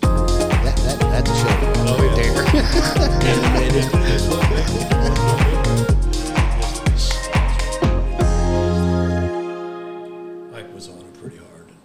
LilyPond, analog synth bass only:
\new Staff \with { instrumentName = "Analog synth bass" } { \clef bass \time 4/4 \key f \minor \tempo 4 = 123 f,16 r16 f,,16 f,16 f,16 r16 f,,16 r16 bes,,8 bes,16 r16 bes,,16 r16 bes,16 r16 | ees,16 r16 ees,,16 ees,16 ees,16 r16 ees,,16 r16 c,8 c16 r16 c,16 r16 c16 r16 | f,16 r16 f,,16 f,16 f,16 r16 f,,16 r16 bes,,8 bes,16 r16 bes,,16 r16 bes,16 r16 | r1 |
f,16 r8 f,2~ f,16 r4 | r1 | }